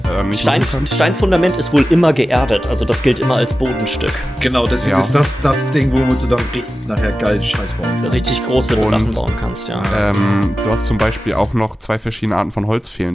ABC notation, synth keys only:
X:1
M:4/4
L:1/16
Q:1/4=104
K:Bb
V:1 name="Synth keys"
[B,DFBd]4 z2 [B,DFBf]2 z [B,DFBd]4- [B,DFBd] z2 | [DEGcd]4 z2 [DEGcd]2 z [DEGcf]4- [DEGcf] z2 | [DEGcd]4 z2 [DEGcd]2 z [DEGcf]4- [DEGcf] z2 | [B,DFBd]4 z2 [B,DFBd]2 z [B,DFBf]4- [B,DFBf] z2 |
[B,DFBf]4 z2 [B,DFBd]2 z [B,DFBd]4- [B,DFBd] z2 |]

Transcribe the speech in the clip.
äh, nicht Stein, machen können. Steinfundament ist wohl immer geerdet, also das gilt immer als Bodenstück. Genau, deswegen ja. ist das das Ding, womit du dann richtig nachher geil Scheiß bauen kannst. Richtig große Und, Sachen bauen kannst, ja. Ähm, du hast zum Beispiel auch noch zwei verschiedene Arten von Holzfehlen.